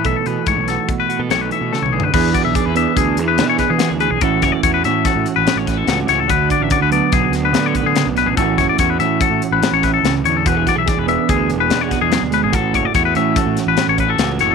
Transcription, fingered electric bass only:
\new Staff \with { instrumentName = "Fingered electric bass" } { \clef bass \time 5/4 \key a \major \tempo 4 = 144 b,,16 r16 b,16 r16 gis,16 b,,8 r4 b,16 b,,8 r16 b,16 r16 b,,8 r16 | e,8 r16 b,,16 r16 e,8 r16 d,8 e,8 e8 r16 e8 d,8 b,,16 | a,,8 fis,,16 r16 e,8 a,8 r16 a,16 r16 a,,16 r16 a,,8. cis,8 cis,8 | d,8 r16 a,,16 r16 d,8 r16 b,,8 d,8 d8 r16 d8 b,,8 a,,16 |
a,,8 fis,,16 r16 e,8 a,8 r16 a,16 r16 a,,16 r16 a,,8. cis,8 e,8 | e,,8 r16 b,,16 r16 e,,8 r16 d,8 e,,8 e,8 r16 e,8 d,8 gis,,16 | a,,8 fis,,16 r16 e,8 a,8 r16 a,16 r16 a,,16 r16 a,,8. cis,8 fis,,8 | }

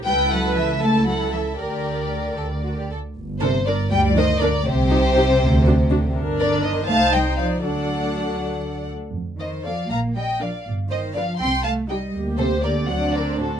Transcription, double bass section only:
\new Staff \with { instrumentName = "Double bass section" } { \clef bass \time 6/8 \key g \minor \tempo 4. = 80 cis,2. | d,4. d,4 r8 | g,,4. d,4. | c,4. d,4. |
g,,4. c,4. | d,2~ d,8 r8 | f,4. bes,,4. | g,,4. c,4. |
d,4. d,4. | }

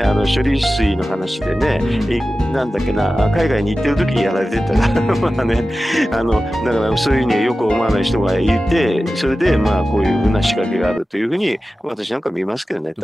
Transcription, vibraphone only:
\new Staff \with { instrumentName = "Vibraphone" } { \time 4/4 \key aes \major \tempo 4 = 153 << { r1 | r1 | r1 | r2 r8 c'''8 ees''4 |
r1 | r1 | r1 | } \\ { <c' bes' bes''>1~ | <c' bes' bes''>2. <fes' a' ces'' aes''>4 | <ees' aes' g''>1 | <f' bes' c''>1 |
<ees' bes' des'' ges''>1 | <des' bes' c'' aes''>1 | <ees' bes' des'' f''>1 | } >> }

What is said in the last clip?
あの処理水の話でね、うん、えなんだっけな。海外に行ってる時にやられてたから まあね。あのだからそういうふうによく思わない人がいてそれでまあこういうふうな仕掛けがあるというふうに私なんか見ますけどね。